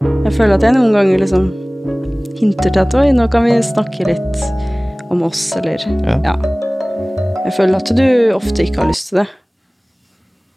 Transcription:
0.01 0.68 C#2 loud
0.01 0.46 C#3 loud
0.01 0.46 C#4 loud
0.01 0.47 D#4 loud
0.01 0.47 E4 loud
0.01 0.48 G#4 loud
0.05 0.48 A#4 loud
0.56 1.01 C#3 medium
0.56 1.01 C#4 medium
0.56 1.02 D#4 medium
0.56 1.02 E4 medium
0.56 1.03 G#4 medium
0.56 1.03 C#5 loud
1.10 1.20 C#2 soft
1.10 1.70 C#3 medium
1.10 1.71 C#4 medium
1.10 1.71 D#4 medium
1.10 1.72 E4 medium
1.10 1.72 G#4 medium
1.15 1.73 A#4 medium
1.31 1.47 C#2 medium
1.84 1.93 G#1 soft
1.84 2.44 C#3 medium
1.84 2.44 C#4 medium
1.84 2.45 D#4 medium
1.84 2.45 E4 medium
1.84 2.45 G#4 medium
1.88 2.46 C#5 medium
2.04 2.20 G#1 medium
2.58 3.40 C#2 medium
2.58 3.32 C#3 medium
2.58 3.33 G#3 medium
2.58 3.33 D#4 medium
2.58 3.53 F#5 medium
2.62 3.34 F#4 medium
3.49 3.94 C#3 medium
3.49 3.95 D#3 medium
3.49 3.94 G#3 medium
3.49 3.96 F#4 medium
3.49 4.01 E5 loud
4.03 4.13 B1 soft
4.03 5.22 C#3 medium
4.03 5.23 G#3 medium
4.03 5.24 D#4 medium
4.03 4.43 D#5 loud
4.07 5.24 G#4 medium
4.24 4.88 B1 medium
4.42 5.55 G#5 loud
5.52 6.46 E5 medium
5.86 6.53 C#2 loud
5.86 6.31 G#3 loud
5.86 6.32 C#4 medium
5.90 6.33 F#4 loud
6.41 6.86 G#3 medium
6.41 6.87 C#4 medium
6.41 6.62 D#5 medium
6.45 6.88 F#4 medium
6.62 6.80 C#5 medium
6.81 7.18 E5 medium
6.96 7.05 F#2 soft
6.96 7.56 G#3 medium
6.96 7.57 C#4 medium
7.00 7.58 F#4 medium
7.16 7.32 F#2 medium
7.16 7.35 D#5 medium
7.36 8.04 F#5 medium
7.69 7.78 F#2 soft
7.69 8.29 G#3 medium
7.69 7.77 B3 soft
7.69 8.31 F#4 medium
7.78 8.33 C#4 medium
7.90 8.06 F#2 medium
8.42 8.77 C2 medium
8.42 8.73 G#3 medium
8.42 8.74 C#4 medium
8.46 8.75 G#4 loud
8.79 8.94 C#2 loud
8.79 8.94 A#3 medium
8.79 8.94 E4 medium
8.79 8.94 A#5 loud
8.83 8.94 F#4 loud

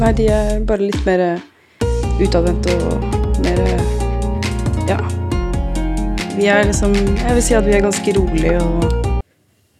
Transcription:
0.06 0.27 F1 loud
0.06 kick loud
0.06 closed hi-hat medium
0.28 0.70 F1 loud
0.28 kick medium
0.28 open hi-hat medium
0.50 closed hi-hat medium
0.94 kick loud
0.94 snare medium
1.81 2.02 A#1 loud
1.81 2.02 A#2 medium
1.81 5.28 G#3 medium
1.81 2.00 A#4 loud
1.81 5.28 C#5 medium
1.81 5.28 A#5 medium
1.81 kick loud
1.81 closed hi-hat medium
1.81 crash loud
2.03 2.59 A#1 loud
2.03 2.24 A#2 medium
2.03 2.21 G4 medium
2.03 kick medium
2.03 closed hi-hat medium
2.25 2.67 A#2 medium
2.25 2.66 G#4 loud
2.25 closed hi-hat medium
2.47 3.56 G#3 loud
2.47 closed hi-hat medium
2.58 2.87 C#2 loud
2.69 2.89 A#2 medium
2.69 3.00 A#4 medium
2.69 clap loud
2.69 closed hi-hat soft
2.80 closed hi-hat medium
2.85 3.11 A#1 loud
2.91 3.55 A#2 medium
2.91 closed hi-hat medium
3.02 3.11 G4 medium
3.13 3.23 A#1 loud
3.13 3.31 G#4 medium
3.13 kick loud
3.13 closed hi-hat medium
3.24 3.55 A#1 loud
3.24 kick medium
3.34 closed hi-hat medium
3.45 clap medium
3.56 3.77 A#1 loud
3.56 3.77 A#2 medium
3.56 3.74 A#4 medium
3.56 kick loud
3.56 closed hi-hat medium
3.67 clap medium
3.78 4.35 A#1 loud
3.78 3.99 A#2 medium
3.78 3.97 G#4 medium
3.78 kick medium
3.78 open hi-hat medium
4.00 4.43 A#2 medium
4.00 4.41 G4 medium
4.00 closed hi-hat loud
4.22 5.32 G#3 loud
4.22 closed hi-hat medium
4.33 4.51 F2 loud
4.44 4.65 A#2 medium
4.44 4.75 F4 medium
4.44 clap loud
4.44 closed hi-hat medium
4.50 4.65 A#1 loud
4.50 closed hi-hat medium
4.59 closed hi-hat medium
4.66 5.29 F2 loud
4.66 5.32 A#2 medium
4.66 kick medium
4.66 closed hi-hat medium
4.73 4.86 D#4 medium
4.73 closed hi-hat medium
4.81 closed hi-hat soft
4.88 5.29 F4 medium
4.88 closed hi-hat medium
4.99 cross-stick loud
5.10 closed hi-hat medium
5.31 5.53 F1 loud
5.31 5.52 F3 medium
5.31 5.50 F4 loud
5.31 8.78 F5 medium
5.31 8.78 G5 medium
5.31 8.78 G#5 medium
5.31 kick loud
5.31 closed hi-hat medium
5.53 6.17 F1 loud
5.53 5.74 F3 medium
5.53 5.72 C#4 medium
5.53 kick medium
5.53 closed hi-hat medium
5.75 6.18 F3 medium
5.75 6.17 D#4 medium
5.75 closed hi-hat loud
5.97 7.07 G#3 medium
5.97 closed hi-hat medium
6.19 6.40 F3 medium
6.19 6.50 F4 medium
6.19 clap loud
6.19 closed hi-hat soft
6.30 closed hi-hat medium
6.41 7.06 F3 medium
6.41 closed hi-hat medium
6.52 6.61 C#4 medium
6.63 6.73 G#1 loud
6.63 6.81 D#4 medium
6.63 kick loud
6.63 closed hi-hat medium
6.74 7.05 F1 loud
6.74 kick medium
6.85 closed hi-hat medium
6.96 clap medium
7.07 7.28 F1 loud
7.07 7.27 F3 medium
7.07 7.25 F4 medium
7.07 kick loud
7.07 closed hi-hat medium
7.18 clap medium
7.28 7.81 F1 loud
7.28 7.49 F3 medium
7.28 7.47 D#4 medium
7.28 kick medium
7.28 open hi-hat medium
7.51 7.93 F3 medium
7.51 7.92 C#4 medium
7.51 closed hi-hat medium
7.72 8.82 G#3 loud
7.72 closed hi-hat medium
7.84 cross-stick medium
7.94 8.15 F3 medium
7.94 8.25 C4 medium
7.94 clap loud
7.94 closed hi-hat soft
8.00 closed hi-hat medium
8.05 closed hi-hat medium
8.11 closed hi-hat medium
8.16 8.79 F1 loud
8.16 8.82 F3 medium
8.16 kick medium
8.16 closed hi-hat medium
8.27 8.58 F4 medium
8.38 closed hi-hat loud
8.49 cross-stick loud
8.60 8.78 D#4 medium
8.60 closed hi-hat medium
8.82 9.03 A#1 loud
8.82 9.03 A#2 medium
8.82 9.21 G#3 medium
8.82 9.00 A#4 loud
8.82 9.21 C#5 medium
8.82 9.21 A#5 medium
8.82 kick loud
8.82 closed hi-hat medium
9.04 9.21 A#1 loud
9.04 9.21 A#2 medium
9.04 9.21 G4 loud
9.04 kick medium
9.04 closed hi-hat medium

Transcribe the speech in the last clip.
Nei, de er bare litt mer utadvendte og mer Ja. Vi er liksom Jeg vil si at vi er ganske rolige og